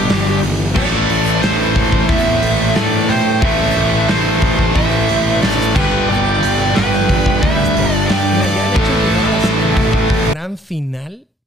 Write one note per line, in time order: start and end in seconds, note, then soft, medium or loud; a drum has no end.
0.00 0.41 G2 medium
0.00 0.42 D3 medium
0.00 0.42 G3 medium
0.00 0.39 D4 medium
0.00 0.39 G4 medium
0.09 0.40 G1 loud
0.09 snare loud
0.09 open hi-hat medium
0.43 0.73 G1 medium
0.43 open hi-hat medium
0.75 1.06 A1 medium
0.75 3.40 A2 medium
0.75 3.41 E3 loud
0.75 3.41 A3 loud
0.75 1.39 A4 medium
0.75 1.39 D5 loud
0.75 kick loud
0.75 crash loud
1.09 1.40 A1 medium
1.09 open hi-hat medium
1.41 1.73 A1 medium
1.41 2.06 A4 medium
1.41 2.10 C5 medium
1.41 snare loud
1.41 open hi-hat medium
1.76 2.06 A1 medium
1.76 kick medium
1.76 open hi-hat medium
1.92 kick medium
2.09 2.40 E2 loud
2.09 2.72 C5 loud
2.09 2.75 E5 loud
2.09 kick loud
2.09 open hi-hat medium
2.43 2.73 A1 medium
2.43 open hi-hat medium
2.75 3.06 A2 medium
2.75 3.07 A4 medium
2.75 3.10 D5 loud
2.75 snare loud
2.75 open hi-hat medium
3.09 3.40 A2 loud
3.09 3.40 G4 medium
3.09 3.43 C5 medium
3.09 open hi-hat medium
3.41 3.73 A1 medium
3.41 5.73 A2 medium
3.41 5.74 E3 loud
3.41 5.75 A3 loud
3.41 4.05 C5 loud
3.41 4.10 E5 loud
3.41 kick loud
3.41 open hi-hat medium
3.75 4.06 A1 medium
3.75 open hi-hat medium
4.08 4.40 A1 loud
4.08 4.72 A4 medium
4.08 4.77 C5 medium
4.08 snare loud
4.08 open hi-hat medium
4.42 4.73 A1 medium
4.42 kick loud
4.42 open hi-hat medium
4.59 kick medium
4.75 5.06 A1 medium
4.75 5.39 C5 medium
4.75 5.42 E5 medium
4.75 kick loud
4.75 open hi-hat medium
5.09 5.40 A1 medium
5.09 open hi-hat medium
5.42 5.73 A1 loud
5.42 5.74 A4 medium
5.42 5.77 D5 medium
5.42 snare loud
5.42 open hi-hat medium
5.74 6.06 G1 loud
5.74 8.41 G2 medium
5.74 8.41 D3 medium
5.74 8.42 G3 medium
5.74 6.07 G4 medium
5.74 6.09 B4 medium
5.74 kick loud
5.74 crash medium
6.09 6.40 G1 medium
6.09 6.72 G4 medium
6.09 6.78 D5 loud
6.43 6.73 G1 medium
6.43 open hi-hat medium
6.75 7.07 G1 loud
6.75 7.39 G4 medium
6.75 7.44 B4 medium
6.75 snare medium
6.75 open hi-hat medium
7.09 7.40 G1 medium
7.09 kick medium
7.09 open hi-hat medium
7.26 kick medium
7.42 7.73 D2 medium
7.42 7.90 B4 medium
7.42 7.94 E5 loud
7.42 kick loud
7.42 open hi-hat medium
7.76 8.07 G1 loud
7.76 open hi-hat medium
7.90 8.05 A4 medium
7.94 8.07 D5 loud
8.08 8.40 G2 medium
8.08 8.41 G4 medium
8.08 8.40 D5 loud
8.08 snare loud
8.08 open hi-hat medium
8.41 8.74 G2 loud
8.41 8.74 A4 medium
8.41 8.77 D5 medium
8.41 open hi-hat medium
8.75 9.07 A1 medium
8.75 10.33 A2 loud
8.75 10.33 E3 medium
8.75 10.33 A3 medium
8.75 10.33 E4 medium
8.75 10.33 A4 medium
8.75 kick loud
9.10 9.41 A1 medium
9.10 open hi-hat medium
9.43 9.74 A1 medium
9.43 snare loud
9.43 open hi-hat medium
9.77 10.07 A1 medium
9.77 kick loud
9.77 open hi-hat medium
9.93 kick medium
10.10 10.33 A1 loud
10.10 kick loud
10.10 open hi-hat medium